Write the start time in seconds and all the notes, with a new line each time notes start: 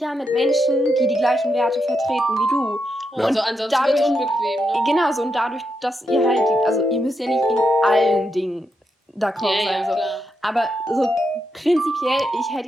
0.27 A#4
0.38 C5
0.49 D5
0.58 C5
0.71 B4
0.86 C5
0.98 D5
1.15 D#5
1.26 E5
1.44 D5
1.57 B4
1.76 D5
1.88 E5
1.99 G5
2.08 A#5
2.18 D6
2.37 C6
2.49 C#6
3.84 D5
3.97 F5
4.15 A5
4.28 A#5
4.45 D5
4.58 G5
4.75 A#5
4.87 A5
6.08 F4 A4 C5 F5
6.24 G4 G5
6.37 A4 D#5 F5 A5
6.67 E4 A#4 C5 E5
7.27 G4 C5 E5 G5
7.42 A4 A5
7.57 A#4 E5 G5 A#5
7.86 G4 A#4 D5 G5
9.37 A5
9.66 G5
9.83 F5
9.95 D#5
10.57 A5
10.87 G5
11.04 F5
11.17 D#5
11.76 D6
12.06 C6
12.23 A#5
12.36 A5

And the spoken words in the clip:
ja mit Menschen, die die gleichen Werte vertreten wie du. Ja. Also ansonsten wird dadurch- unbequem, ne? Genau, so und dadurch, dass ihr halt, die- also ihr müsst ja nicht in allen Dingen d'accord Ja, sein, ja, so. klar. Aber so prinzipiell, ich hätte